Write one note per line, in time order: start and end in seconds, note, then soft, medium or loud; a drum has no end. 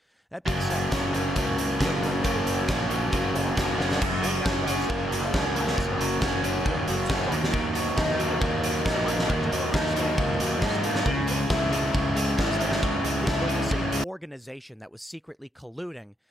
0.46 0.87 F#1 medium
0.46 1.35 F#2 medium
0.46 0.90 C#3 medium
0.46 0.91 F#3 medium
0.46 0.92 A#3 medium
0.46 0.93 C#4 medium
0.46 kick medium
0.46 closed hi-hat medium
0.70 closed hi-hat soft
0.91 1.32 F#1 medium
0.91 1.35 C#3 medium
0.91 1.15 F#3 medium
0.91 1.13 A#3 medium
0.91 1.13 C#4 medium
0.91 kick medium
0.91 snare medium
0.91 closed hi-hat medium
1.13 1.36 F#3 soft
1.13 1.36 A#3 medium
1.13 1.37 C#4 medium
1.13 closed hi-hat medium
1.36 1.76 C#2 medium
1.36 2.23 F#2 medium
1.36 1.78 C#3 medium
1.36 1.59 F#3 medium
1.36 1.58 A#3 medium
1.36 1.57 C#4 medium
1.36 kick medium
1.36 closed hi-hat medium
1.57 1.79 F#3 soft
1.57 1.80 A#3 medium
1.57 1.81 C#4 medium
1.57 closed hi-hat medium
1.79 2.20 F#1 medium
1.79 2.24 C#3 medium
1.79 2.24 F#3 medium
1.79 2.24 A#3 medium
1.79 2.24 C#4 medium
1.79 kick medium
1.79 snare loud
1.79 closed hi-hat medium
2.03 snare soft
2.03 closed hi-hat soft
2.24 2.64 F#1 medium
2.24 2.90 F#2 medium
2.24 2.67 C#3 medium
2.24 2.67 F#3 medium
2.24 2.68 A#3 medium
2.24 2.69 C#4 medium
2.24 kick medium
2.24 closed hi-hat medium
2.47 closed hi-hat medium
2.68 3.08 A#1 medium
2.68 3.12 C#3 medium
2.68 2.90 F#3 medium
2.68 2.90 A#3 medium
2.68 2.88 C#4 medium
2.68 kick medium
2.68 snare medium
2.68 closed hi-hat medium
2.90 3.12 F#3 medium
2.90 3.13 A#3 medium
2.90 3.14 C#4 medium
2.90 closed hi-hat soft
3.13 3.52 F#1 medium
3.13 3.57 F#2 medium
3.13 3.53 C#3 medium
3.13 3.35 F#3 medium
3.13 3.34 A#3 medium
3.13 3.33 C#4 loud
3.13 kick medium
3.13 closed hi-hat medium
3.34 3.55 F#3 soft
3.34 3.55 A#3 medium
3.34 3.56 C#4 medium
3.34 closed hi-hat soft
3.55 3.77 F#1 medium
3.55 3.76 C#3 medium
3.55 3.77 F#3 medium
3.55 3.77 A#3 medium
3.55 3.76 C#4 medium
3.55 kick loud
3.55 snare medium
3.55 closed hi-hat medium
3.77 3.98 F#1 medium
3.77 4.00 F#2 medium
3.77 3.99 C#3 medium
3.77 3.99 F#3 medium
3.77 3.99 A#3 medium
3.77 3.99 C#4 medium
3.77 snare soft
3.92 snare medium
4.01 4.41 F#1 medium
4.01 5.11 F#2 medium
4.01 kick medium
4.01 crash medium
4.22 4.66 F#3 medium
4.22 closed hi-hat medium
4.45 4.85 F#1 medium
4.45 5.33 C#4 medium
4.45 kick loud
4.45 snare medium
4.66 5.11 F#3 medium
4.66 closed hi-hat medium
4.89 5.29 F#1 medium
4.89 5.54 A#3 medium
4.89 kick loud
5.11 5.99 F#3 medium
5.11 closed hi-hat medium
5.34 5.73 C#2 medium
5.34 6.20 C#4 medium
5.34 kick loud
5.34 snare loud
5.55 6.64 A#3 medium
5.55 closed hi-hat medium
5.67 snare medium
5.77 5.97 F#1 medium
5.77 6.87 F#2 medium
5.77 kick medium
5.99 6.19 F#1 medium
5.99 6.43 F#3 medium
5.99 closed hi-hat medium
6.21 6.61 F#1 medium
6.21 7.09 C#4 medium
6.21 kick medium
6.21 snare loud
6.44 6.87 F#3 medium
6.44 closed hi-hat medium
6.64 6.85 D#2 medium
6.64 8.40 A#3 medium
6.64 kick loud
6.87 7.07 F#1 medium
6.87 7.74 F#3 medium
6.87 closed hi-hat medium
7.10 7.29 F#1 medium
7.10 7.32 C#4 medium
7.10 kick loud
7.10 snare loud
7.31 7.90 D#2 medium
7.31 7.52 D#3 medium
7.31 closed hi-hat medium
7.44 snare medium
7.53 8.63 D#3 medium
7.53 kick medium
7.74 8.18 F#3 medium
7.74 closed hi-hat medium
7.96 8.37 D#2 medium
7.96 8.84 D#4 medium
7.96 kick medium
7.96 snare loud
8.19 8.62 F#3 medium
8.19 closed hi-hat medium
8.41 8.81 D#2 medium
8.41 9.05 A#3 medium
8.41 kick loud
8.63 9.50 F#3 medium
8.63 closed hi-hat medium
8.85 9.25 A#1 medium
8.85 9.73 D#4 medium
8.85 kick loud
8.85 snare loud
9.07 10.17 A#3 medium
9.07 closed hi-hat medium
9.19 snare medium
9.29 9.49 D#2 medium
9.29 10.40 D#3 medium
9.29 kick medium
9.52 9.72 D#2 medium
9.52 9.95 F#3 medium
9.52 closed hi-hat medium
9.74 10.13 D#2 medium
9.74 10.60 D#4 medium
9.74 kick loud
9.74 snare loud
9.96 10.39 F#3 medium
9.96 closed hi-hat medium
10.18 10.38 C#2 medium
10.18 10.83 A#3 medium
10.18 kick loud
10.39 10.62 D#2 medium
10.39 11.06 F#3 medium
10.39 closed hi-hat medium
10.62 11.02 G#2 medium
10.62 11.06 D#4 medium
10.62 kick loud
10.62 snare loud
10.84 11.06 A#3 medium
10.84 closed hi-hat medium
10.95 snare medium
11.06 11.45 C#2 medium
11.06 12.17 C#3 medium
11.06 kick medium
11.27 11.71 G#3 medium
11.27 closed hi-hat medium
11.50 11.90 C#2 medium
11.50 12.36 E4 medium
11.50 kick loud
11.50 snare loud
11.72 12.15 G#3 medium
11.72 closed hi-hat medium
11.93 12.34 C#2 medium
11.93 12.59 C#4 medium
11.93 kick loud
12.16 13.03 G#3 medium
12.16 closed hi-hat medium
12.38 12.78 G#1 medium
12.38 13.25 E4 medium
12.38 kick loud
12.38 snare loud
12.60 13.68 C#4 medium
12.60 closed hi-hat medium
12.72 snare medium
12.82 13.03 C#2 medium
12.82 13.93 C#3 medium
12.82 kick medium
13.04 13.24 C#2 medium
13.04 13.46 G#3 medium
13.04 closed hi-hat medium
13.26 13.67 C#2 medium
13.26 14.04 E4 medium
13.26 kick loud
13.26 snare loud
13.48 13.92 G#3 medium
13.48 closed hi-hat medium
13.70 13.91 A#1 medium
13.70 14.04 C#4 medium
13.70 kick medium
13.92 14.04 C#2 medium
13.92 14.04 G#3 medium
13.92 closed hi-hat medium